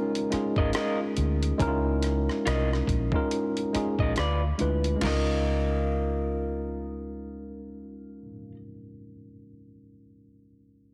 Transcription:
0.00 0.30 G#3 loud
0.00 0.31 C#4 loud
0.00 0.31 D#4 loud
0.00 0.32 F4 medium
0.00 1.62 A#4 loud
0.15 closed hi-hat soft
0.30 1.30 G#3 medium
0.30 1.31 C#4 medium
0.30 1.31 D#4 medium
0.30 1.31 F4 medium
0.30 1.32 G#4 medium
0.30 muted fingered electric bass stroke soft
0.30 cross-stick soft
0.30 closed hi-hat soft
0.56 0.70 G#1 medium
0.56 0.70 F4 medium
0.56 0.70 A#4 medium
0.56 0.70 D#5 medium
0.56 kick medium
0.73 0.98 F4 medium
0.73 0.98 A#4 medium
0.73 0.99 D#5 medium
0.73 cross-stick loud
0.73 closed hi-hat soft
1.17 1.51 D2 medium
1.17 closed hi-hat soft
1.43 closed hi-hat soft
1.58 2.27 C#2 medium
1.58 2.73 G#3 medium
1.58 2.73 C#4 medium
1.58 2.74 D#4 medium
1.58 1.68 E4 medium
1.58 2.75 A#4 loud
1.58 kick medium
1.58 closed hi-hat medium
1.67 2.77 F4 medium
2.03 cross-stick soft
2.03 closed hi-hat medium
2.29 cross-stick soft
2.46 2.79 C2 medium
2.46 2.69 F4 medium
2.46 2.70 A#4 medium
2.46 2.70 D#5 medium
2.46 cross-stick medium
2.46 closed hi-hat medium
2.73 cross-stick soft
2.87 3.08 A#1 medium
2.87 kick medium
2.87 closed hi-hat medium
3.12 3.61 G#3 medium
3.12 3.61 C#4 medium
3.12 3.61 D#4 medium
3.12 3.62 F4 medium
3.12 3.62 A#4 medium
3.12 kick medium
3.31 closed hi-hat medium
3.57 closed hi-hat soft
3.73 4.16 G#3 medium
3.73 4.16 C#4 medium
3.73 4.17 D#4 medium
3.73 4.17 F4 medium
3.73 4.18 G#4 medium
3.73 muted fingered electric bass stroke soft
3.73 cross-stick soft
3.73 closed hi-hat soft
3.99 4.13 A#1 medium
3.99 4.14 F4 soft
3.99 4.13 A#4 soft
3.99 4.12 D#5 medium
3.99 kick medium
4.16 4.51 D2 medium
4.16 4.41 F4 medium
4.16 4.41 B4 medium
4.16 4.41 D5 medium
4.16 cross-stick medium
4.16 closed hi-hat medium
4.58 4.94 D2 medium
4.58 4.93 G#3 medium
4.58 4.93 D4 medium
4.58 4.94 E4 medium
4.58 4.94 F4 medium
4.58 4.95 B4 medium
4.58 closed hi-hat soft
4.84 closed hi-hat soft
4.96 8.21 G#3 medium
4.96 8.24 C#4 medium
5.01 8.29 C#2 medium
5.01 8.28 D#4 medium
5.01 8.52 F4 medium
5.01 8.54 A#4 medium
5.01 snare medium
5.01 floor tom medium
5.01 crash medium
5.06 8.31 F4 medium
5.06 8.34 A#4 medium
5.06 8.56 D#5 medium

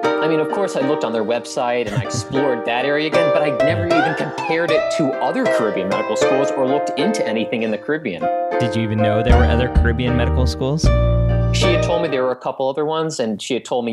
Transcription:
0.03 0.50 D#4 medium
0.03 0.50 G4 medium
0.03 0.50 A#4 medium
0.03 2.32 A#4 medium
0.03 0.48 D5 medium
0.50 0.80 D#4 soft
0.50 0.80 G4 soft
0.50 0.81 D5 soft
0.80 2.05 D#4 medium
0.80 2.05 G4 medium
0.80 2.34 A#4 medium
0.80 2.03 D5 medium
2.05 2.34 D#4 soft
2.05 2.35 G4 soft
2.05 2.36 D5 medium
2.35 2.82 D#4 medium
2.35 2.81 G4 medium
2.35 2.82 A#4 medium
2.35 2.80 D5 medium
2.81 3.12 D#4 soft
2.81 3.12 G4 medium
2.81 3.12 D5 medium
3.12 3.59 E4 medium
3.12 3.59 G4 medium
3.12 3.59 A#4 medium
3.12 3.58 C5 medium
3.12 3.59 D5 medium
3.60 3.89 E4 soft
3.60 3.89 G4 soft
3.60 3.90 C5 soft
3.60 3.68 E5 medium
3.90 5.14 E4 medium
3.90 5.13 G4 medium
3.90 5.12 A#4 medium
3.90 5.13 C5 medium
3.90 4.37 A5 loud
4.38 4.69 G5 medium
4.68 5.45 E5 medium
5.13 5.44 E4 soft
5.13 5.44 G4 soft
5.13 5.44 C5 soft
5.44 5.91 E4 medium
5.44 5.91 G4 medium
5.44 5.91 A#4 medium
5.44 5.90 C5 medium
5.44 5.63 D#5 medium
5.63 5.91 D5 medium
5.91 6.22 E4 soft
5.91 6.21 G4 soft
5.91 6.22 C5 soft
5.91 6.23 C5 medium
6.21 6.68 D#4 medium
6.21 6.67 F4 medium
6.21 6.68 A4 medium
6.21 6.66 C5 medium
6.21 7.65 D#5 medium
6.68 6.98 D#4 soft
6.68 6.98 F4 soft
6.68 6.99 C5 soft
6.98 8.23 D#4 medium
6.98 8.21 F4 medium
6.98 8.22 A4 medium
6.98 8.20 C5 medium
7.65 8.49 D5 medium
8.21 8.51 D#4 soft
8.21 8.52 F4 medium
8.21 8.52 C5 soft
8.51 8.99 D#4 medium
8.51 8.98 F4 medium
8.51 8.99 A4 medium
8.51 8.97 C5 medium
8.98 9.29 D#4 soft
8.98 9.30 F4 soft
8.98 9.30 C5 medium
9.29 9.60 D#2 medium
9.29 9.76 D#4 medium
9.29 9.75 G4 medium
9.29 9.76 A#4 medium
9.29 9.74 D5 medium
9.29 10.90 G5 medium
9.75 10.46 D#2 medium
9.75 10.06 D#4 soft
9.75 10.07 G4 soft
9.75 10.07 D5 soft
10.06 11.30 D#4 medium
10.06 11.30 G4 medium
10.06 11.61 A#4 medium
10.06 11.28 D5 medium
10.84 11.84 A#1 medium
10.84 11.58 D5 medium
11.29 11.60 D#4 soft
11.29 11.61 G4 soft
11.29 11.60 D5 soft
11.61 12.07 D#4 medium
11.61 12.07 G4 medium
11.61 12.08 A#4 medium
11.61 11.74 D5 medium
11.74 12.34 D#5 medium
12.08 12.34 D#4 soft
12.08 12.34 G4 soft

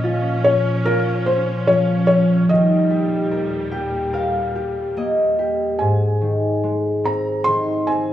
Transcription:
0.00 2.45 A#2 medium
0.00 2.54 A#2 medium
0.00 2.45 F3 medium
0.00 0.45 C#4 medium
0.00 2.45 C#4 medium
0.00 0.31 D#4 medium
0.00 0.85 F4 medium
0.00 0.48 D#5 loud
0.44 1.25 C#4 medium
0.44 0.82 C#5 medium
0.85 3.38 F4 medium
0.85 1.27 A#4 medium
1.26 2.08 C#4 medium
1.26 1.68 C5 medium
1.66 2.54 F3 medium
1.66 2.06 C#5 medium
2.07 4.99 C#4 soft
2.07 2.50 C#5 medium
2.48 5.78 D#2 medium
2.48 5.77 A#2 medium
2.48 5.86 D#3 medium
2.48 5.78 G3 medium
2.48 4.94 D#5 medium
2.91 3.71 G4 medium
3.31 4.13 A#4 medium
3.71 4.55 G4 medium
3.71 5.27 G5 medium
4.13 6.25 A#4 medium
4.13 5.80 F5 medium
4.56 5.38 G4 soft
4.97 8.12 A#3 soft
4.97 6.76 D#5 medium
5.39 5.86 G4 soft
5.79 8.12 G#2 soft
5.79 7.08 G#5 medium
6.21 7.46 D#3 soft
6.63 7.52 G#3 soft
7.04 7.87 C4 soft
7.04 7.44 A#5 medium
7.44 8.12 D#3 soft
7.44 7.88 C6 medium
7.87 8.12 C4 soft
7.87 8.12 G#5 medium

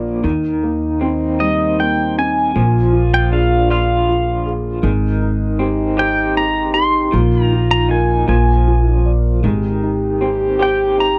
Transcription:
0.00 0.20 A#1 medium
0.00 0.23 F3 medium
0.00 0.20 A#3 medium
0.00 0.32 A#3 medium
0.00 0.32 D4 medium
0.00 0.26 F4 medium
0.00 0.26 A#4 soft
0.00 0.26 D5 medium
0.00 0.26 F5 medium
0.24 2.51 D#2 medium
0.24 2.55 D#3 medium
0.24 2.51 D#3 medium
0.24 2.51 D#4 loud
0.63 1.79 A#3 soft
1.01 2.63 C4 medium
1.01 2.17 C4 medium
1.40 2.52 G3 medium
1.40 1.80 D#5 medium
1.80 2.54 A#3 medium
1.80 2.18 G5 medium
2.18 2.55 C4 medium
2.18 3.14 G#5 loud
2.54 4.80 A#1 medium
2.54 4.83 F3 medium
2.54 4.80 A#3 medium
2.54 4.52 F4 loud
2.93 4.07 F4 soft
3.14 3.32 G5 medium
3.32 4.91 D4 medium
3.32 4.44 G#4 medium
3.32 3.70 F5 medium
3.70 4.91 F4 medium
3.70 4.80 D5 medium
3.70 4.52 F5 medium
4.09 4.82 F4 medium
4.46 4.82 G#4 medium
4.82 7.09 G#1 medium
4.82 7.11 D#3 medium
4.82 7.08 G#3 medium
4.82 7.15 D#4 loud
5.22 6.35 D#4 medium
5.59 7.20 C4 medium
5.59 6.73 G4 medium
5.97 7.20 G4 medium
5.97 7.09 C5 medium
5.97 6.37 G5 medium
6.36 7.11 D#4 medium
6.36 6.72 A#5 loud
6.74 7.12 G4 medium
6.74 7.44 C6 loud
7.12 8.26 A#1 medium
7.12 8.27 D#3 medium
7.12 8.25 A#3 medium
7.12 8.27 F4 loud
7.44 7.71 A#5 loud
7.53 8.26 F4 medium
7.71 7.89 A#5 medium
7.89 8.35 D#4 medium
7.89 8.27 A#4 medium
7.89 8.28 G#5 medium
8.28 9.42 A#1 medium
8.28 9.44 F3 medium
8.28 9.41 A#3 medium
8.28 9.01 F4 medium
8.28 9.11 G#5 medium
8.67 9.42 F4 medium
9.06 9.43 D5 medium
9.42 11.19 G#1 medium
9.42 11.19 D#3 medium
9.42 11.19 G#3 medium
9.42 11.19 G4 loud
9.83 10.96 D#4 medium
10.21 11.19 C4 medium
10.21 11.19 G4 medium
10.59 11.19 G4 medium
10.59 11.19 C5 medium
10.59 11.00 G5 medium
10.98 11.19 D#4 medium
10.98 11.19 A#5 medium

